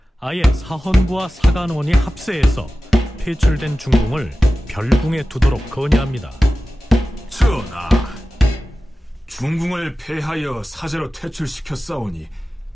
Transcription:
0.44 kick loud
0.44 closed hi-hat medium
0.58 closed hi-hat soft
0.70 closed hi-hat soft
0.83 closed hi-hat soft
0.94 kick loud
0.94 closed hi-hat medium
1.08 closed hi-hat soft
1.20 closed hi-hat medium
1.34 closed hi-hat soft
1.44 kick loud
1.44 closed hi-hat medium
1.57 closed hi-hat soft
1.68 closed hi-hat medium
1.82 closed hi-hat soft
1.93 kick medium
1.93 closed hi-hat medium
2.08 closed hi-hat soft
2.18 closed hi-hat medium
2.33 closed hi-hat soft
2.43 kick loud
2.43 closed hi-hat medium
2.57 closed hi-hat soft
2.68 closed hi-hat soft
2.82 closed hi-hat soft
2.93 kick loud
2.93 snare loud
3.06 closed hi-hat soft
3.18 closed hi-hat medium
3.33 closed hi-hat soft
3.42 kick loud
3.42 closed hi-hat medium
3.56 snare soft
3.56 closed hi-hat soft
3.67 closed hi-hat medium
3.81 closed hi-hat soft
3.92 kick medium
3.92 snare loud
4.07 closed hi-hat soft
4.17 closed hi-hat medium
4.32 closed hi-hat soft
4.42 kick loud
4.42 closed hi-hat medium
4.56 closed hi-hat soft
4.67 closed hi-hat soft
4.81 closed hi-hat soft
4.92 kick loud
4.92 snare loud
5.05 closed hi-hat soft
5.18 closed hi-hat medium
5.32 closed hi-hat soft
5.42 kick loud
5.42 closed hi-hat medium
5.55 snare soft
5.55 closed hi-hat soft
5.67 closed hi-hat medium
5.81 closed hi-hat soft
5.92 kick medium
5.92 snare loud
6.06 closed hi-hat soft
6.17 closed hi-hat medium
6.31 closed hi-hat soft
6.42 kick loud
6.42 closed hi-hat medium
6.55 closed hi-hat soft
6.67 closed hi-hat soft
6.80 closed hi-hat soft
6.91 kick loud
6.91 snare loud
7.05 closed hi-hat soft
7.17 closed hi-hat medium
7.32 closed hi-hat soft
7.41 kick loud
7.41 closed hi-hat medium
7.55 snare soft
7.55 closed hi-hat soft
7.66 closed hi-hat medium
7.80 closed hi-hat soft
7.91 kick medium
7.91 snare loud
8.05 closed hi-hat soft
8.16 closed hi-hat medium
8.31 closed hi-hat soft
8.41 kick loud
8.41 crash medium

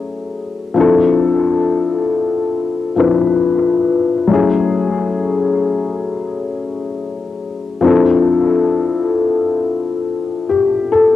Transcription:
0.00 0.72 F#3 medium
0.00 0.73 A3 medium
0.00 0.73 C#4 medium
0.00 0.74 E4 medium
0.00 0.75 G#4 medium
0.74 2.92 F3 medium
0.74 2.93 C4 medium
0.74 2.94 D4 medium
0.79 2.94 E4 medium
0.79 2.95 A4 medium
2.96 4.29 F3 medium
2.96 4.30 C4 soft
2.96 4.30 D4 soft
2.96 4.30 E4 medium
2.96 4.31 B4 medium
4.27 7.77 F#3 medium
4.27 7.78 A3 medium
4.27 7.79 C#4 medium
4.32 7.80 E4 medium
4.32 7.80 G#4 medium
7.81 11.15 F3 medium
7.81 11.15 C4 medium
7.81 11.15 D4 medium
7.86 11.15 E4 medium
7.86 10.45 A4 medium
10.49 10.90 G4 medium
10.92 11.15 A4 medium

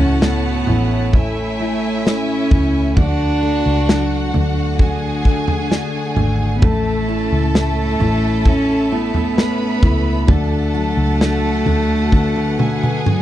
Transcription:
0.00 0.63 C#2 medium
0.00 2.97 A2 medium
0.00 0.21 A3 medium
0.00 6.59 A3 medium
0.00 0.23 C#4 medium
0.00 0.66 C#4 medium
0.00 0.66 E4 soft
0.00 2.94 E4 medium
0.00 1.09 F#4 medium
0.00 2.94 C#5 medium
0.00 1.09 F#5 medium
0.00 1.12 A5 medium
0.21 1.60 A3 medium
0.21 1.13 A3 medium
0.21 1.16 B3 medium
0.21 snare loud
0.67 2.48 A1 medium
0.67 2.04 C#4 soft
0.67 1.59 E4 soft
0.67 floor tom medium
1.13 2.08 A3 medium
1.13 2.05 A3 soft
1.13 2.93 E4 medium
1.13 3.06 E4 medium
1.13 2.93 E5 loud
1.13 2.96 G#5 medium
1.13 kick medium
1.13 floor tom medium
1.60 2.51 A3 medium
1.60 2.50 E4 medium
2.05 2.95 A3 medium
2.05 3.06 C#4 medium
2.05 2.97 C#4 medium
2.05 snare medium
2.51 2.94 C#2 medium
2.51 3.88 A3 medium
2.51 2.96 E4 medium
2.51 kick medium
2.51 floor tom medium
2.96 3.61 D2 loud
2.96 6.59 D4 medium
2.96 6.60 D4 medium
2.96 4.77 D4 loud
2.96 4.76 F#4 medium
2.96 6.60 F#4 medium
2.96 4.76 F#5 medium
2.96 6.59 F#5 medium
2.96 kick loud
2.96 floor tom loud
3.42 4.32 A3 medium
3.42 4.33 D4 medium
3.66 4.30 C#2 medium
3.89 5.68 F#3 medium
3.89 5.25 A3 medium
3.89 snare loud
4.34 6.13 D2 loud
4.34 5.24 A3 medium
4.34 5.70 D4 medium
4.34 floor tom medium
4.78 5.70 D3 soft
4.78 6.72 F#4 medium
4.78 6.59 G#4 medium
4.78 6.59 G#5 loud
4.78 kick medium
4.78 floor tom medium
5.25 6.17 A3 medium
5.25 6.15 A3 medium
5.25 kick medium
5.48 floor tom medium
5.71 6.60 D3 medium
5.71 6.72 D4 medium
5.71 snare medium
6.16 6.59 G#1 medium
6.16 6.61 A3 medium
6.16 7.54 A3 medium
6.16 floor tom medium
6.56 6.66 B3 medium
6.62 7.27 A1 loud
6.62 10.28 A2 medium
6.62 7.53 A3 medium
6.62 7.55 A3 medium
6.62 10.25 C#4 medium
6.62 10.25 E4 medium
6.62 9.33 A4 medium
6.62 12.08 A4 medium
6.62 10.25 E5 medium
6.62 9.33 A5 medium
6.62 kick loud
6.62 floor tom loud
7.08 7.99 C#4 medium
7.08 7.99 E4 medium
7.32 7.97 C#2 loud
7.54 8.45 A3 medium
7.54 8.91 A3 medium
7.54 8.49 A3 loud
7.54 snare loud
8.00 9.79 A1 medium
8.00 9.36 C#4 medium
8.00 8.89 E4 medium
8.00 floor tom medium
8.45 9.35 A3 medium
8.45 8.93 C#4 loud
8.45 10.38 E4 medium
8.45 kick medium
8.45 floor tom medium
8.91 9.82 A3 medium
8.91 10.31 B3 medium
8.91 9.81 E4 medium
9.14 floor tom medium
9.37 10.26 A3 medium
9.37 10.38 C#4 medium
9.37 10.27 B4 medium
9.37 10.27 B5 medium
9.37 snare loud
9.82 10.25 C#2 medium
9.82 11.20 A3 medium
9.82 10.27 E4 medium
9.82 kick medium
9.82 floor tom medium
10.27 10.93 D2 loud
10.27 13.06 A3 loud
10.27 13.22 D4 medium
10.27 13.22 F#4 medium
10.27 12.55 A4 medium
10.27 13.22 F#5 medium
10.27 12.55 A5 medium
10.27 kick loud
10.27 floor tom loud
10.74 12.55 F#3 medium
10.74 11.65 D4 medium
10.97 11.62 C#2 medium
11.21 12.59 A3 medium
11.21 snare loud
11.66 13.22 D2 medium
11.66 12.11 D3 medium
11.66 13.05 D4 soft
11.66 floor tom medium
12.12 12.57 D3 soft
12.12 13.22 F#4 medium
12.12 13.22 B4 medium
12.12 kick medium
12.12 high tom soft
12.36 high tom medium
12.58 13.05 D3 medium
12.58 13.22 A3 medium
12.58 13.22 G#4 medium
12.58 13.22 G#5 medium
12.58 mid tom medium
12.83 mid tom medium
13.06 13.22 D3 medium
13.06 13.22 F#3 medium
13.06 13.22 D4 medium
13.06 mid tom medium

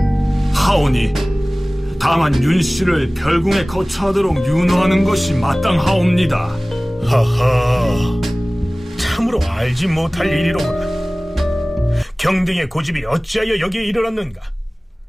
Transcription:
0.00 1.89 G1 medium
0.00 4.68 D3 soft
0.00 2.31 A#3 soft
0.00 4.69 D4 soft
0.00 0.75 A#4 medium
0.00 4.69 G5 soft
0.80 1.16 G#4 medium
1.15 1.92 G4 medium
1.15 brush sweep soft
1.15 snare soft
1.15 hi-hat pedal medium
1.92 2.30 D2 medium
2.31 4.24 D2 medium
2.31 4.68 A#3 soft
2.31 4.66 C4 soft
2.31 brush sweep soft
2.31 snare soft
2.36 4.70 F4 soft
3.51 brush sweep soft
3.51 snare soft
3.51 hi-hat pedal soft
4.29 4.66 E2 medium
4.36 4.71 C5 medium
4.67 5.83 F2 medium
4.67 7.04 F3 medium
4.67 7.04 C4 medium
4.67 7.04 D#4 soft
4.67 7.05 G#4 medium
4.67 brush sweep soft
4.67 snare soft
4.77 5.47 D5 medium
5.54 6.65 C5 medium
5.86 7.00 A1 medium
5.86 brush sweep soft
5.86 snare soft
5.86 hi-hat pedal soft
6.71 7.07 A#4 medium
7.02 8.57 A#1 medium
7.02 brush sweep soft
7.11 7.83 G#4 medium
7.77 9.38 F3 soft
7.81 9.40 A#3 soft
7.81 9.42 D4 soft
7.88 9.44 G#4 medium
8.23 brush sweep soft
8.23 snare soft
8.23 hi-hat pedal medium
8.62 8.98 F2 medium
8.99 9.37 D2 medium
9.37 11.31 D#2 medium
9.37 brush sweep soft
9.37 snare soft
10.13 12.03 F3 soft
10.17 12.03 D#4 soft
10.17 12.03 F4 soft
10.24 12.03 G4 medium
10.24 10.60 D5 medium
10.58 brush sweep soft
10.58 snare soft
10.58 hi-hat pedal medium
10.64 11.36 D#5 medium
11.36 11.73 D2 medium
11.36 snare soft
11.40 12.03 D5 medium
11.77 12.03 A#1 medium
11.77 brush sweep soft

